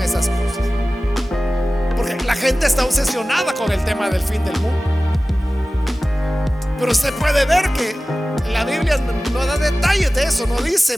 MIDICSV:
0, 0, Header, 1, 6, 480
1, 0, Start_track
1, 0, Tempo, 588235
1, 1080, Time_signature, 4, 2, 24, 8
1, 8763, End_track
2, 0, Start_track
2, 0, Title_t, "Clean electric guitar"
2, 0, Program_c, 0, 27
2, 5640, Note_on_c, 0, 75, 74
2, 5644, Note_on_c, 0, 67, 65
2, 5754, Note_off_c, 0, 75, 0
2, 5756, Note_off_c, 0, 67, 0
2, 5759, Note_on_c, 0, 74, 82
2, 5763, Note_on_c, 0, 65, 68
2, 5873, Note_off_c, 0, 74, 0
2, 5876, Note_off_c, 0, 65, 0
2, 5879, Note_on_c, 0, 72, 82
2, 5884, Note_on_c, 0, 63, 70
2, 5994, Note_off_c, 0, 72, 0
2, 5996, Note_off_c, 0, 63, 0
2, 5999, Note_on_c, 0, 70, 83
2, 6004, Note_on_c, 0, 62, 71
2, 6227, Note_off_c, 0, 70, 0
2, 6230, Note_off_c, 0, 62, 0
2, 6240, Note_on_c, 0, 68, 70
2, 6245, Note_on_c, 0, 60, 62
2, 6810, Note_off_c, 0, 68, 0
2, 6813, Note_off_c, 0, 60, 0
2, 8763, End_track
3, 0, Start_track
3, 0, Title_t, "Grand piano"
3, 0, Program_c, 1, 0
3, 0, Control_c, 1, 64, 127
3, 0, Note_on_c, 1, 53, 75
3, 0, Note_on_c, 1, 58, 68
3, 0, Note_on_c, 1, 68, 72
3, 0, Note_on_c, 1, 74, 81
3, 1042, Note_off_c, 1, 53, 0
3, 1046, Note_off_c, 1, 58, 0
3, 1050, Note_off_c, 1, 68, 0
3, 1055, Note_off_c, 1, 74, 0
3, 1067, Note_on_c, 1, 53, 77
3, 1076, Note_on_c, 1, 60, 67
3, 1085, Note_on_c, 1, 68, 73
3, 1090, Control_c, 1, 64, 0
3, 1093, Note_on_c, 1, 75, 84
3, 1224, Control_c, 1, 64, 127
3, 2519, Note_on_c, 1, 80, 72
3, 2743, Note_off_c, 1, 80, 0
3, 2760, Note_on_c, 1, 72, 73
3, 2961, Note_off_c, 1, 53, 0
3, 2965, Note_off_c, 1, 60, 0
3, 2970, Note_off_c, 1, 68, 0
3, 2974, Note_off_c, 1, 75, 0
3, 2983, Note_off_c, 1, 72, 0
3, 2987, Note_on_c, 1, 63, 78
3, 2995, Note_on_c, 1, 58, 69
3, 3003, Note_on_c, 1, 67, 71
3, 3009, Control_c, 1, 64, 0
3, 3012, Note_on_c, 1, 75, 85
3, 3128, Control_c, 1, 64, 127
3, 4881, Note_off_c, 1, 63, 0
3, 4885, Note_off_c, 1, 58, 0
3, 4889, Note_off_c, 1, 67, 0
3, 4893, Note_off_c, 1, 75, 0
3, 4908, Note_on_c, 1, 51, 78
3, 4917, Note_on_c, 1, 60, 69
3, 4926, Note_on_c, 1, 68, 70
3, 4933, Control_c, 1, 64, 0
3, 4933, Note_on_c, 1, 75, 85
3, 5059, Control_c, 1, 64, 127
3, 6562, Note_off_c, 1, 51, 0
3, 6566, Note_off_c, 1, 60, 0
3, 6570, Note_off_c, 1, 68, 0
3, 6574, Note_off_c, 1, 75, 0
3, 6594, Note_on_c, 1, 51, 57
3, 6598, Note_on_c, 1, 60, 51
3, 6603, Note_on_c, 1, 68, 53
3, 6607, Note_on_c, 1, 75, 59
3, 6828, Note_on_c, 1, 53, 76
3, 6834, Note_off_c, 1, 68, 0
3, 6837, Note_off_c, 1, 51, 0
3, 6837, Note_on_c, 1, 58, 70
3, 6839, Note_off_c, 1, 60, 0
3, 6844, Note_off_c, 1, 75, 0
3, 6846, Note_on_c, 1, 68, 68
3, 6850, Control_c, 1, 64, 0
3, 6853, Note_on_c, 1, 74, 84
3, 6974, Control_c, 1, 64, 127
3, 8722, Note_off_c, 1, 53, 0
3, 8726, Note_off_c, 1, 58, 0
3, 8730, Note_off_c, 1, 68, 0
3, 8734, Note_off_c, 1, 74, 0
3, 8763, End_track
4, 0, Start_track
4, 0, Title_t, "String section"
4, 0, Program_c, 2, 48
4, 0, Note_on_c, 2, 58, 77
4, 0, Note_on_c, 2, 65, 72
4, 0, Note_on_c, 2, 68, 81
4, 0, Note_on_c, 2, 74, 84
4, 1061, Note_off_c, 2, 58, 0
4, 1062, Note_off_c, 2, 65, 0
4, 1062, Note_off_c, 2, 74, 0
4, 1082, Note_on_c, 2, 53, 80
4, 1082, Note_on_c, 2, 60, 72
4, 1082, Note_on_c, 2, 63, 70
4, 2968, Note_off_c, 2, 68, 0
4, 2982, Note_off_c, 2, 53, 0
4, 2982, Note_off_c, 2, 60, 0
4, 3000, Note_on_c, 2, 55, 79
4, 3000, Note_on_c, 2, 67, 71
4, 3001, Note_on_c, 2, 70, 82
4, 4901, Note_off_c, 2, 55, 0
4, 4901, Note_off_c, 2, 67, 0
4, 4901, Note_off_c, 2, 70, 0
4, 4920, Note_on_c, 2, 68, 81
4, 4921, Note_on_c, 2, 60, 76
4, 6808, Note_off_c, 2, 63, 0
4, 6821, Note_off_c, 2, 60, 0
4, 6840, Note_on_c, 2, 58, 76
4, 6840, Note_on_c, 2, 65, 68
4, 6840, Note_on_c, 2, 74, 87
4, 8741, Note_off_c, 2, 58, 0
4, 8741, Note_off_c, 2, 65, 0
4, 8741, Note_off_c, 2, 74, 0
4, 8763, Note_off_c, 2, 68, 0
4, 8763, End_track
5, 0, Start_track
5, 0, Title_t, "Sub bass"
5, 0, Program_c, 3, 38
5, 120, Note_on_c, 3, 34, 104
5, 402, Note_off_c, 3, 34, 0
5, 480, Note_on_c, 3, 32, 89
5, 762, Note_off_c, 3, 32, 0
5, 840, Note_on_c, 3, 31, 99
5, 1028, Note_off_c, 3, 31, 0
5, 1080, Note_on_c, 3, 29, 106
5, 1650, Note_off_c, 3, 29, 0
5, 1800, Note_on_c, 3, 29, 96
5, 1894, Note_off_c, 3, 29, 0
5, 2040, Note_on_c, 3, 29, 97
5, 2322, Note_off_c, 3, 29, 0
5, 2399, Note_on_c, 3, 29, 90
5, 2494, Note_off_c, 3, 29, 0
5, 2999, Note_on_c, 3, 39, 108
5, 3187, Note_off_c, 3, 39, 0
5, 3359, Note_on_c, 3, 38, 80
5, 3641, Note_off_c, 3, 38, 0
5, 3719, Note_on_c, 3, 39, 88
5, 3907, Note_off_c, 3, 39, 0
5, 3960, Note_on_c, 3, 39, 95
5, 4242, Note_off_c, 3, 39, 0
5, 4318, Note_on_c, 3, 36, 85
5, 4601, Note_off_c, 3, 36, 0
5, 4680, Note_on_c, 3, 34, 76
5, 4868, Note_off_c, 3, 34, 0
5, 4919, Note_on_c, 3, 32, 103
5, 5490, Note_off_c, 3, 32, 0
5, 5641, Note_on_c, 3, 31, 96
5, 5735, Note_off_c, 3, 31, 0
5, 5879, Note_on_c, 3, 32, 103
5, 6162, Note_off_c, 3, 32, 0
5, 6241, Note_on_c, 3, 32, 84
5, 6335, Note_off_c, 3, 32, 0
5, 6840, Note_on_c, 3, 34, 101
5, 7028, Note_off_c, 3, 34, 0
5, 7199, Note_on_c, 3, 32, 103
5, 7482, Note_off_c, 3, 32, 0
5, 7561, Note_on_c, 3, 34, 94
5, 7749, Note_off_c, 3, 34, 0
5, 7800, Note_on_c, 3, 34, 105
5, 8082, Note_off_c, 3, 34, 0
5, 8159, Note_on_c, 3, 32, 92
5, 8441, Note_off_c, 3, 32, 0
5, 8521, Note_on_c, 3, 31, 100
5, 8709, Note_off_c, 3, 31, 0
5, 8763, End_track
6, 0, Start_track
6, 0, Title_t, "Drums"
6, 960, Note_on_c, 9, 38, 114
6, 960, Note_on_c, 9, 39, 89
6, 1041, Note_off_c, 9, 39, 0
6, 1042, Note_off_c, 9, 38, 0
6, 1559, Note_on_c, 9, 37, 68
6, 1641, Note_off_c, 9, 37, 0
6, 1799, Note_on_c, 9, 39, 75
6, 1800, Note_on_c, 9, 38, 94
6, 1881, Note_off_c, 9, 39, 0
6, 1882, Note_off_c, 9, 38, 0
6, 2280, Note_on_c, 9, 38, 65
6, 2362, Note_off_c, 9, 38, 0
6, 2519, Note_on_c, 9, 39, 81
6, 2520, Note_on_c, 9, 37, 85
6, 2520, Note_on_c, 9, 38, 103
6, 2601, Note_off_c, 9, 39, 0
6, 2602, Note_off_c, 9, 37, 0
6, 2602, Note_off_c, 9, 38, 0
6, 2999, Note_on_c, 9, 36, 112
6, 3081, Note_off_c, 9, 36, 0
6, 3359, Note_on_c, 9, 36, 84
6, 3440, Note_off_c, 9, 36, 0
6, 3718, Note_on_c, 9, 39, 76
6, 3719, Note_on_c, 9, 38, 94
6, 3799, Note_off_c, 9, 39, 0
6, 3800, Note_off_c, 9, 38, 0
6, 4199, Note_on_c, 9, 36, 87
6, 4281, Note_off_c, 9, 36, 0
6, 4319, Note_on_c, 9, 36, 75
6, 4400, Note_off_c, 9, 36, 0
6, 4800, Note_on_c, 9, 39, 86
6, 4801, Note_on_c, 9, 38, 113
6, 4882, Note_off_c, 9, 38, 0
6, 4882, Note_off_c, 9, 39, 0
6, 4919, Note_on_c, 9, 36, 115
6, 4920, Note_on_c, 9, 42, 72
6, 5001, Note_off_c, 9, 36, 0
6, 5001, Note_off_c, 9, 42, 0
6, 5279, Note_on_c, 9, 36, 83
6, 5361, Note_off_c, 9, 36, 0
6, 5401, Note_on_c, 9, 42, 69
6, 5482, Note_off_c, 9, 42, 0
6, 5639, Note_on_c, 9, 39, 76
6, 5640, Note_on_c, 9, 38, 96
6, 5641, Note_on_c, 9, 36, 94
6, 5721, Note_off_c, 9, 38, 0
6, 5721, Note_off_c, 9, 39, 0
6, 5722, Note_off_c, 9, 36, 0
6, 5879, Note_on_c, 9, 36, 96
6, 5880, Note_on_c, 9, 42, 70
6, 5961, Note_off_c, 9, 36, 0
6, 5962, Note_off_c, 9, 42, 0
6, 6359, Note_on_c, 9, 39, 86
6, 6360, Note_on_c, 9, 38, 111
6, 6360, Note_on_c, 9, 42, 73
6, 6440, Note_off_c, 9, 39, 0
6, 6441, Note_off_c, 9, 38, 0
6, 6441, Note_off_c, 9, 42, 0
6, 6839, Note_on_c, 9, 36, 111
6, 6839, Note_on_c, 9, 42, 69
6, 6921, Note_off_c, 9, 36, 0
6, 6921, Note_off_c, 9, 42, 0
6, 7199, Note_on_c, 9, 36, 84
6, 7281, Note_off_c, 9, 36, 0
6, 7320, Note_on_c, 9, 42, 69
6, 7402, Note_off_c, 9, 42, 0
6, 7559, Note_on_c, 9, 39, 74
6, 7560, Note_on_c, 9, 38, 93
6, 7640, Note_off_c, 9, 39, 0
6, 7641, Note_off_c, 9, 38, 0
6, 7800, Note_on_c, 9, 42, 69
6, 7881, Note_off_c, 9, 42, 0
6, 8040, Note_on_c, 9, 36, 85
6, 8121, Note_off_c, 9, 36, 0
6, 8159, Note_on_c, 9, 36, 77
6, 8241, Note_off_c, 9, 36, 0
6, 8281, Note_on_c, 9, 42, 72
6, 8362, Note_off_c, 9, 42, 0
6, 8640, Note_on_c, 9, 39, 91
6, 8641, Note_on_c, 9, 38, 114
6, 8722, Note_off_c, 9, 39, 0
6, 8723, Note_off_c, 9, 38, 0
6, 8763, End_track
0, 0, End_of_file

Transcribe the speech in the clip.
a esas cosas. Porque la gente está obsesionada con el tema del fin del mundo. Pero usted puede ver que la Biblia no da detalles de eso, no dice